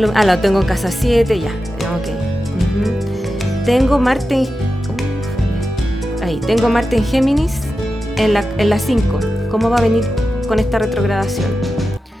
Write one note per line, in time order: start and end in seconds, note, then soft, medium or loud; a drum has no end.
0.00 0.20 A2 medium
0.00 0.21 E3 medium
0.00 0.21 A3 medium
0.00 0.21 C#4 medium
0.00 0.23 E4 medium
0.05 0.19 B1 medium
0.05 0.21 C#5 medium
0.05 finger snap soft
0.05 shaker soft
0.21 0.55 A1 medium
0.21 0.61 A2 medium
0.21 0.60 E3 medium
0.21 0.61 A3 medium
0.21 0.62 C#4 medium
0.21 0.62 E4 medium
0.21 0.60 E5 medium
0.21 finger snap loud
0.21 shaker medium
0.46 shaker soft
0.61 0.94 B1 medium
0.61 0.85 E3 medium
0.61 0.86 A3 medium
0.61 0.85 C#4 medium
0.61 0.84 E4 medium
0.61 0.84 B4 medium
0.61 kick medium
0.85 1.25 A3 soft
0.85 1.25 C#4 medium
0.85 1.23 E4 medium
0.85 shaker soft
1.02 1.34 C#2 medium
1.02 kick medium
1.02 shaker medium
1.25 1.40 A3 soft
1.25 1.41 C#4 soft
1.25 1.41 E4 medium
1.25 shaker soft
1.40 1.74 A1 medium
1.40 1.79 E3 medium
1.40 1.79 A3 medium
1.40 1.79 C#4 medium
1.40 1.80 E4 medium
1.40 1.79 A4 medium
1.65 shaker soft
1.79 2.14 A1 medium
1.79 2.20 A2 medium
1.79 2.19 E3 medium
1.79 2.19 A3 medium
1.79 2.20 C#4 medium
1.79 2.20 E4 loud
1.79 2.41 C#5 medium
1.79 finger snap loud
1.79 shaker medium
2.05 shaker medium
2.20 2.53 F#1 medium
2.20 2.44 E3 medium
2.20 2.44 A3 medium
2.20 2.44 C#4 medium
2.20 2.42 E4 medium
2.43 2.60 A3 soft
2.43 2.60 C#4 soft
2.43 2.59 E4 medium
2.43 shaker medium
2.59 3.13 G1 medium
2.59 3.37 G3 medium
2.59 3.38 B3 medium
2.59 3.40 E4 medium
2.59 3.40 G4 medium
2.59 kick loud
2.59 shaker medium
2.85 3.00 B4 medium
2.85 shaker soft
3.01 shaker soft
3.24 3.37 A1 medium
3.24 3.40 C#5 medium
3.24 finger snap soft
3.24 shaker soft
3.39 3.73 G1 medium
3.39 3.78 G3 medium
3.39 3.79 B3 medium
3.39 3.80 E4 medium
3.39 3.80 G4 loud
3.39 3.78 E5 medium
3.39 finger snap loud
3.39 shaker medium
3.65 shaker soft
3.79 4.13 A1 medium
3.79 4.03 G3 medium
3.79 4.04 B3 medium
3.79 4.04 E4 medium
3.79 4.02 G4 medium
3.79 4.03 B4 medium
3.79 kick medium
3.79 shaker medium
4.03 4.45 B3 soft
4.03 4.44 E4 soft
4.03 4.43 G4 medium
4.03 shaker soft
4.19 4.52 B1 medium
4.19 shaker medium
4.44 4.58 B3 soft
4.44 4.59 E4 medium
4.44 4.59 G4 soft
4.44 shaker soft
4.59 4.92 G1 medium
4.59 4.98 G3 medium
4.59 4.99 B3 medium
4.59 4.99 E4 medium
4.59 4.97 G4 medium
4.59 4.99 G4 medium
4.84 shaker soft
4.99 5.31 G1 medium
4.99 5.37 G3 medium
4.99 5.38 B3 medium
4.99 5.38 E4 medium
4.99 5.39 G4 loud
4.99 5.59 B4 medium
4.99 finger snap loud
4.99 shaker medium
5.23 shaker medium
5.38 5.71 G1 medium
5.38 5.62 G3 medium
5.38 5.61 B3 medium
5.38 5.61 E4 medium
5.38 5.59 G4 medium
5.38 kick medium
5.60 5.78 B3 soft
5.60 5.77 E4 medium
5.60 5.77 G4 medium
5.60 shaker medium
5.77 6.31 A1 loud
5.77 6.56 A2 medium
5.77 6.57 A3 medium
5.77 6.57 C#4 loud
5.77 6.58 E4 medium
5.77 6.58 A4 medium
5.77 kick loud
5.77 shaker medium
6.02 6.18 B4 medium
6.02 shaker medium
6.17 shaker soft
6.41 6.55 B1 medium
6.41 6.58 C#5 medium
6.41 shaker soft
6.57 6.90 A1 medium
6.57 6.98 A2 medium
6.57 6.96 A3 loud
6.57 6.98 C#4 medium
6.57 6.98 E4 medium
6.57 6.99 A4 loud
6.57 6.96 E5 medium
6.57 finger snap loud
6.57 shaker medium
6.82 shaker soft
6.97 7.31 B1 medium
6.97 7.61 A3 medium
6.97 7.62 C#4 medium
6.97 7.62 E4 medium
6.97 7.60 A4 medium
6.97 7.21 B4 medium
6.97 kick medium
6.97 shaker medium
7.22 shaker soft
7.37 7.70 C#2 loud
7.37 kick medium
7.37 shaker medium
7.62 7.78 C#4 soft
7.62 7.78 E4 soft
7.62 7.78 A4 medium
7.62 shaker soft
7.77 8.10 A1 medium
7.77 8.02 A3 medium
7.77 8.02 C#4 medium
7.77 8.02 E4 medium
7.77 8.16 A4 medium
7.77 8.02 A4 medium
8.01 8.18 C#4 soft
8.01 8.18 E4 soft
8.01 8.18 A4 medium
8.01 shaker soft
8.16 8.50 A1 medium
8.16 8.58 A2 loud
8.16 8.57 A3 medium
8.16 8.58 C#4 medium
8.16 8.58 E4 loud
8.16 8.58 A4 loud
8.16 8.78 C#5 medium
8.16 finger snap medium
8.16 shaker medium
8.42 shaker medium
8.56 8.89 F#1 medium
8.56 8.82 A3 medium
8.56 8.82 C#4 medium
8.60 8.83 E4 medium
8.60 8.82 A4 medium
8.82 8.99 C#4 medium
8.82 8.99 E4 soft
8.82 8.98 A4 medium
8.82 shaker medium
8.97 9.50 G1 loud
8.97 9.76 G3 medium
8.97 9.76 B3 medium
8.97 9.78 E4 medium
8.97 9.78 B4 medium
8.97 kick loud
8.97 shaker medium
9.21 9.37 A4 medium
9.21 shaker soft
9.61 9.74 A1 medium
9.61 9.76 B4 medium
9.61 finger snap soft
9.61 shaker soft
9.77 10.10 G1 medium
9.77 10.16 G3 medium
9.77 10.17 B3 medium
9.77 10.17 E4 medium
9.77 10.18 B4 medium
9.77 10.15 C#5 medium
9.77 finger snap loud
9.77 shaker medium
10.02 shaker soft
10.17 10.50 A1 medium
10.17 10.81 G3 medium
10.17 10.81 B3 medium
10.17 10.82 E4 medium
10.17 10.40 B4 medium
10.17 10.81 B4 medium
10.17 kick medium
10.17 shaker medium
10.43 shaker soft
10.58 10.90 B1 medium
10.58 kick medium
10.58 shaker medium
10.82 10.97 B3 soft
10.82 10.97 E4 soft
10.82 10.97 B4 medium
10.82 shaker soft
10.97 11.30 G1 medium
10.97 11.21 G3 medium
10.97 11.21 B3 medium
10.97 11.20 E4 medium
10.97 11.35 A4 medium
10.97 11.19 B4 medium
11.20 11.35 B3 soft
11.20 11.36 E4 soft
11.20 11.36 B4 medium
11.20 shaker soft
11.36 11.70 G1 medium
11.36 11.76 G3 medium
11.36 11.76 B3 medium
11.36 11.77 E4 medium
11.36 11.97 G4 medium
11.36 11.77 B4 medium
11.36 snare medium
11.63 snare medium
11.77 11.97 G1 medium
11.77 11.97 G3 medium
11.77 11.97 B3 medium
11.77 11.97 E4 medium
11.77 11.97 B4 medium
11.77 snare medium